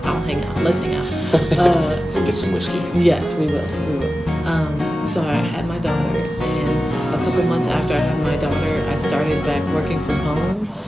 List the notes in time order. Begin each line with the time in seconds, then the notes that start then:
0.03 F#1 F#2 C#3 F#3 A#3 C#4 F#4
0.16 F#2 C#3
0.29 F#1 F#2 C#3 F#3 G#4
0.43 F#2 C#3 F#3
0.55 F#2 C#3 F#3 A#3 C#4 F#4
0.80 F#1 F#2 C#3 F#3 F#4
0.96 F#2 C#3 F#3
1.09 F#2 D#4
1.22 F#2 C#3 F#3
1.36 F#1 A#4
1.48 F#2 C#3 F#3
1.61 C#2 F#2 C#3 F#3 A#3 C#4 F#4
1.88 F#1 F#2 C#3 F#3 A#4
2.14 F2 F3 C#4 F4 G#4
2.27 F3 C#4
2.40 F2 F3 C#4 C#5
2.53 F3 C#4
2.67 F3 C#4 F4 G#4
2.92 F2 F3 C#4 C#5
3.05 F3 C#4
3.21 F3 G#4
3.32 F3 C#4
3.47 F2 A#4
3.59 F3 C#4
3.72 F3 C#4 F4 G#4
3.98 D#2 D#3 F#3 A#4
4.13 D#3 F#3
4.26 D#2 D#3 F#3 A#3 D#4 F#4
4.39 D#3 F#3
4.52 D#2 D#3 F#3 D#4
4.65 D#3 F#3
4.78 D#3 F#3 A#3 D#4 F#4
5.04 G#2 D#3 F#3 D4
5.19 D#3 F#3
5.32 A#2 D3 F3 A#3 D4 A#4
5.46 A#2
5.59 A#1
5.72 A#2 D3 F3
5.85 D2 A#2 D3 F3 A#3 D4 A#4 D5
6.11 A#1 A#2 D3 A#4
6.16 F3
6.25 A#2 D3 F3
6.38 B1 B2 F#3 B3 D#4 F#4 B4
6.63 B1 F#3 B3 D#4 A#4
6.68 F#4
6.90 B2 F#3 B3 D#4 F#4 G#4
7.16 F#2 F#3 B3 D#4 F#4
7.21 F#4
7.30 B3 D#4 F#4
7.43 B2
7.57 B3 D#4 F#4
7.70 B1 F#3 B3 D#4 F#4
7.83 B3 D#4 F#4
7.97 B2 F#3 B3 D#4 F#4 D#5
8.09 B3 D#4 F#4
8.22 F1 F#3 B3 D#4 F#4 B4
8.49 F#1 F#2 C#3 F#3 A#3 C#4 F#4 C#5
8.75 F#1 F#3 A#3 C#4 F#4 A#4
9.02 F#2 C#3 F#3 A#3 C#4 F#4 A#4
9.28 F#1 F#3 A#3 C#4 F#4 C#5
9.42 F#3 A#3 C#4 F#4 A#4
9.55 F#2
9.67 F#3 A#3 C#4 F#4
9.80 F#1 F#3 A#3 C#4 F#4
9.94 F#3 A#3 C#4 F#4
10.08 C#2 F#2 C#3 F#3 A#3 C#4 F#4 C#5
10.20 F#3 A#3 C#4 F#4
10.34 F#1 F#3 A#3 C#4 F#4 A#4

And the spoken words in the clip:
I'll hang out. Let's hang out. Uh, We'll get some whiskey. yes, we will. We will. Um, so I had my daughter, and a couple months after I had my daughter, I started back working from home,